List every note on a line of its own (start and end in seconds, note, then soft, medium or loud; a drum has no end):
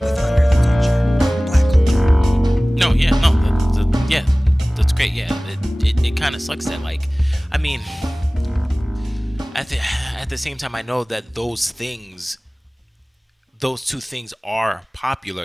0.00 0.16 C#2 medium
0.00 0.15 A3 medium
0.00 0.19 C#5 loud
0.17 0.50 A1 medium
0.17 1.15 A#3 medium
0.17 1.16 D5 loud
0.17 closed hi-hat medium
0.37 kick loud
0.50 1.16 A#1 loud
0.50 0.84 G#3 medium
0.50 0.85 C4 medium
0.50 0.86 D4 medium
0.50 0.86 F4 medium
0.50 kick loud
0.50 closed hi-hat medium
0.86 closed hi-hat medium
1.03 1.25 G#3 medium
1.03 1.25 C4 medium
1.03 1.26 D4 medium
1.03 1.27 G#4 medium
1.19 1.85 F2 medium
1.19 1.69 G#3 medium
1.19 1.70 C5 medium
1.19 snare loud
1.19 closed hi-hat loud
1.36 1.87 G#3 medium
1.36 1.85 C4 medium
1.36 1.88 D4 medium
1.36 1.88 G#4 medium
1.54 kick medium
1.54 snare soft
1.54 closed hi-hat medium
1.73 2.86 F#3 medium
1.73 2.87 A#4 medium
1.73 kick medium
1.85 2.53 F#1 loud
1.85 2.97 A#3 medium
1.85 2.97 C4 medium
1.85 2.98 C#4 medium
1.85 2.99 E4 medium
1.85 closed hi-hat loud
2.08 kick medium
2.23 closed hi-hat medium
2.43 snare soft
2.57 2.89 A#1 medium
2.90 3.23 E1 loud
3.11 snare loud
3.23 3.94 F1 loud
3.23 4.14 G#3 medium
3.23 4.15 A#3 medium
3.23 4.16 D#4 medium
3.23 4.16 G4 medium
3.23 kick loud
3.23 closed hi-hat medium
3.59 closed hi-hat medium
3.92 4.57 C2 medium
3.92 snare loud
3.92 closed hi-hat medium
4.27 kick medium
4.27 snare soft
4.27 closed hi-hat medium
4.46 kick medium
4.59 5.26 A#1 medium
4.59 closed hi-hat medium
4.81 kick medium
4.96 closed hi-hat medium
5.28 5.61 G2 medium
5.28 snare loud
5.28 closed hi-hat medium
5.49 closed hi-hat soft
5.61 5.96 D2 loud
5.61 5.86 G#3 medium
5.61 5.86 A#3 medium
5.61 5.87 D#4 medium
5.61 5.88 F4 medium
5.61 closed hi-hat medium
5.83 kick medium
5.95 6.62 D#2 medium
5.95 6.87 A#3 medium
5.95 6.88 C#4 medium
5.95 6.88 F4 medium
5.95 kick loud
5.95 closed hi-hat medium
5.99 6.89 G4 loud
6.32 closed hi-hat medium
6.65 7.30 C#2 medium
6.65 snare loud
6.65 closed hi-hat medium
7.00 closed hi-hat medium
7.19 kick medium
7.33 7.98 F2 medium
7.33 closed hi-hat medium
7.54 kick medium
7.67 7.86 A#5 medium
7.67 closed hi-hat medium
7.87 8.01 G5 medium
7.87 snare soft
8.02 8.38 D#2 medium
8.02 8.33 F5 medium
8.02 snare loud
8.02 closed hi-hat medium
8.22 kick medium
8.22 closed hi-hat medium
8.34 8.68 G1 loud
8.34 8.59 A#3 medium
8.34 8.59 C#4 medium
8.34 8.60 F4 medium
8.34 8.60 A#4 medium
8.34 8.67 D#5 medium
8.34 kick medium
8.34 open hi-hat soft
8.56 kick medium
8.67 9.35 G#1 loud
8.67 9.60 A#3 medium
8.67 9.60 C4 medium
8.67 9.61 D#4 medium
8.67 9.62 G4 medium
8.67 kick loud
8.67 closed hi-hat medium
9.05 closed hi-hat medium
9.38 10.03 D#2 medium
9.38 snare loud
9.38 closed hi-hat medium
9.72 kick medium
9.72 snare soft
9.72 closed hi-hat medium
9.92 kick medium
10.05 10.71 C2 medium
10.05 closed hi-hat medium
10.27 kick medium
10.42 closed hi-hat medium
10.74 11.39 A#1 medium
10.74 snare loud
10.74 closed hi-hat medium
10.95 closed hi-hat soft
11.07 11.32 A#3 medium
11.07 11.32 C4 medium
11.07 11.33 D#4 medium
11.07 11.33 G4 medium
11.07 closed hi-hat medium
11.28 kick medium
11.41 12.07 F1 loud
11.41 12.33 A3 medium
11.41 12.33 C4 medium
11.41 12.34 D#4 medium
11.41 12.34 G4 medium
11.41 kick loud
11.41 closed hi-hat medium
11.77 closed hi-hat medium
12.11 12.76 G1 medium
12.11 snare loud
12.11 closed hi-hat medium
12.45 kick medium
12.45 closed hi-hat soft
12.64 kick medium
12.77 13.44 A1 medium
12.77 closed hi-hat medium
12.99 kick medium
13.14 closed hi-hat medium
13.46 13.79 F1 medium
13.46 snare loud
13.46 closed hi-hat medium
13.67 kick medium
13.67 closed hi-hat soft
13.79 14.14 E1 medium
13.79 14.04 A3 medium
13.79 14.05 C4 medium
13.79 14.05 D#4 medium
13.79 14.06 G4 medium
13.79 kick medium
13.79 closed hi-hat medium
14.01 kick medium